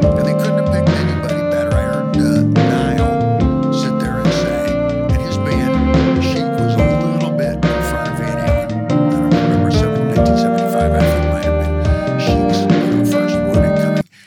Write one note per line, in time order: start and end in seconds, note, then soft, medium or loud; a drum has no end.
0.00 0.17 F2 loud
0.00 2.08 D#3 loud
0.00 2.08 G3 medium
0.00 2.09 A3 medium
0.00 0.88 C4 loud
0.00 2.09 D5 loud
0.00 kick loud
0.00 closed hi-hat medium
0.25 closed hi-hat soft
0.44 closed hi-hat medium
0.66 1.19 F2 medium
0.66 closed hi-hat soft
0.87 1.28 D#4 loud
0.87 snare loud
0.87 closed hi-hat medium
1.09 closed hi-hat soft
1.29 1.82 F2 loud
1.29 1.68 D4 loud
1.29 closed hi-hat medium
1.51 closed hi-hat soft
1.71 2.25 C4 loud
1.71 kick loud
1.71 closed hi-hat medium
1.93 2.07 D3 medium
1.93 closed hi-hat soft
2.13 2.28 F1 medium
2.13 2.50 D#3 medium
2.13 2.51 G3 medium
2.13 2.51 A3 medium
2.13 2.51 D4 medium
2.13 closed hi-hat medium
2.35 2.63 A2 medium
2.35 closed hi-hat soft
2.55 3.35 D3 medium
2.55 3.35 F3 medium
2.55 2.95 A#3 medium
2.55 3.35 C4 medium
2.55 3.35 A4 medium
2.55 snare loud
2.55 closed hi-hat medium
2.77 2.91 C2 loud
2.77 closed hi-hat soft
2.98 3.37 A#3 loud
2.98 kick loud
2.98 closed hi-hat loud
3.20 3.34 A#2 medium
3.20 closed hi-hat soft
3.38 3.55 A#1 loud
3.38 5.46 D3 loud
3.38 5.46 F3 medium
3.38 5.47 A3 medium
3.38 4.27 C4 loud
3.38 5.47 C4 loud
3.38 kick loud
3.38 closed hi-hat medium
3.63 closed hi-hat soft
3.83 closed hi-hat medium
4.04 4.56 A#1 medium
4.04 closed hi-hat soft
4.25 5.08 D4 loud
4.25 snare loud
4.25 closed hi-hat medium
4.47 closed hi-hat soft
4.67 5.20 A#1 loud
4.67 closed hi-hat medium
4.89 closed hi-hat soft
5.09 6.37 C4 loud
5.09 kick loud
5.09 closed hi-hat medium
5.31 5.45 G2 medium
5.31 closed hi-hat soft
5.50 5.66 A#2 medium
5.50 5.88 D3 medium
5.50 5.89 F3 medium
5.50 5.89 A3 medium
5.50 5.89 C4 medium
5.50 kick medium
5.50 closed hi-hat medium
5.74 6.02 D2 medium
5.74 snare soft
5.74 closed hi-hat soft
5.93 6.73 D3 medium
5.93 6.73 F3 medium
5.93 6.74 C4 medium
5.93 6.73 A4 medium
5.93 snare loud
5.93 closed hi-hat medium
6.16 6.29 F2 medium
6.16 closed hi-hat soft
6.36 6.77 A#3 loud
6.36 closed hi-hat medium
6.58 6.72 A#2 medium
6.58 closed hi-hat soft
6.76 6.93 C2 loud
6.76 8.84 D#3 loud
6.76 10.13 D#3 medium
6.76 8.84 F3 medium
6.76 8.85 A#3 medium
6.76 7.32 C4 loud
6.76 14.01 D5 medium
6.76 8.85 D5 loud
6.76 10.13 F5 medium
6.76 10.13 A#5 medium
6.76 kick loud
6.76 closed hi-hat medium
7.01 closed hi-hat soft
7.21 closed hi-hat medium
7.42 7.95 C2 medium
7.42 closed hi-hat soft
7.63 8.43 D#4 loud
7.63 snare loud
7.63 closed hi-hat medium
7.85 closed hi-hat soft
8.05 8.58 C2 medium
8.05 closed hi-hat medium
8.27 closed hi-hat soft
8.47 8.64 D4 loud
8.47 kick loud
8.47 closed hi-hat medium
8.69 8.83 A2 medium
8.69 closed hi-hat soft
8.88 9.04 C3 medium
8.88 9.26 D#3 medium
8.88 9.27 F3 medium
8.88 9.27 A#3 medium
8.88 9.29 C4 loud
8.88 9.27 D4 medium
8.88 closed hi-hat medium
9.11 9.40 D#2 medium
9.11 closed hi-hat soft
9.31 10.11 A#2 medium
9.31 10.11 D#3 medium
9.31 10.11 F3 medium
9.31 9.71 A#3 medium
9.31 10.12 D4 medium
9.31 snare loud
9.31 closed hi-hat medium
9.54 9.67 G2 medium
9.54 closed hi-hat soft
9.74 10.13 A3 loud
9.74 kick loud
9.74 closed hi-hat medium
9.96 10.10 C3 medium
9.96 closed hi-hat soft
10.14 10.31 D#2 loud
10.14 12.22 F3 loud
10.14 12.22 G3 medium
10.14 14.01 G3 medium
10.14 10.97 A#3 loud
10.14 12.23 A#3 medium
10.14 12.23 D5 loud
10.14 13.51 G5 medium
10.14 kick loud
10.14 closed hi-hat medium
10.38 closed hi-hat soft
10.58 closed hi-hat medium
10.80 11.32 D#2 medium
10.80 closed hi-hat soft
11.00 11.40 D4 loud
11.00 snare loud
11.00 closed hi-hat medium
11.22 closed hi-hat soft
11.42 11.96 D#2 loud
11.42 11.86 D4 loud
11.42 closed hi-hat medium
11.64 closed hi-hat soft
11.85 12.29 D#4 loud
11.85 kick loud
11.85 closed hi-hat medium
12.07 12.21 C3 medium
12.07 closed hi-hat soft
12.26 12.42 D#1 medium
12.26 12.64 F3 medium
12.26 12.65 G3 medium
12.26 12.86 A#3 loud
12.26 12.65 A#3 medium
12.26 12.65 D4 medium
12.26 kick medium
12.26 closed hi-hat medium
12.49 12.77 G2 medium
12.49 snare soft
12.49 closed hi-hat soft
12.69 13.49 F3 medium
12.69 13.49 G3 medium
12.69 13.50 A#3 medium
12.69 13.50 D4 medium
12.69 snare loud
12.69 closed hi-hat medium
12.91 13.05 A#1 medium
12.91 closed hi-hat soft
13.12 13.56 D4 loud
13.12 closed hi-hat medium
13.34 13.47 D#1 medium
13.34 closed hi-hat soft
13.53 13.69 F2 loud
13.53 14.01 D#3 loud
13.53 14.01 G3 medium
13.53 14.01 A3 medium
13.53 14.01 D#4 loud
13.53 14.01 D5 loud
13.53 14.01 G5 medium
13.53 14.01 A5 medium
13.53 kick loud
13.53 closed hi-hat medium
13.76 closed hi-hat soft
13.97 closed hi-hat medium